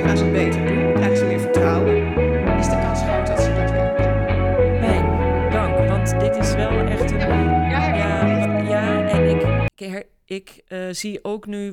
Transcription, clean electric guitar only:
\new Staff \with { instrumentName = "Clean electric guitar" } { \time 4/4 \key e \major \tempo 4 = 99 <e gis b dis'>8 <e gis b dis'>16 <gis b dis'>16 <e gis b dis'>8 <e gis b dis'>16 <gis b dis'>8. <e gis b dis'>8 <e gis b dis'>8 <e gis b dis'>16 <gis b dis'>16 | <e a cis' fis'>8 <e a cis' fis'>16 <a cis' fis'>16 <e a cis' fis'>8 <e a cis' fis'>16 <a cis' fis'>8. <e a cis' fis'>8 <e a cis' fis'>8 <e a cis' fis'>16 <a cis' fis'>16 | <e a cis' fis'>8 <e a cis' fis'>16 <a cis' fis'>16 <e a cis' fis'>8 <e a cis' fis'>16 <a cis' fis'>8. <e a cis' fis'>8 <e a cis' fis'>8 <e a cis' fis'>16 <a cis' fis'>16 | <e gis b dis' gis'>8 <gis b dis' gis'>16 <b dis' gis'>16 <e gis b gis'>8 <gis b dis' gis'>16 <b dis' gis'>8. <gis b dis' gis'>8 <e gis b dis' gis'>8 <gis b dis' gis'>16 <b dis' gis'>16 | }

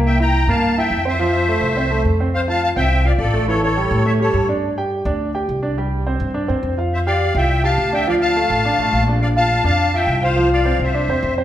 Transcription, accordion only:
\new Staff \with { instrumentName = "Accordion" } { \time 4/4 \key f \major \tempo 4 = 209 <e'' g''>8 <g'' bes''>4 <f'' a''>4 <e'' g''>4 <c'' e''>8~ | <c'' e''>2. r4 | <c'' f''>8 <f'' a''>8 <f'' a''>8 <e'' g''>4 <d'' f''>8 <a' d''>4 | <a' cis''>8 <a' cis''>4. <cis'' e''>8 <a' cis''>4 r8 |
r1 | r1 | <c'' e''>8 <d'' f''>4 <e'' g''>4 <f'' a''>4 <e'' g''>8 | <d'' f''>8 <f'' a''>2. r8 |
<d'' f''>8 <f'' a''>4 <f'' a''>4 <e'' g''>4 <c'' f''>8~ | <c'' f''>8 <d'' f''>4 <c'' e''>2 r8 | }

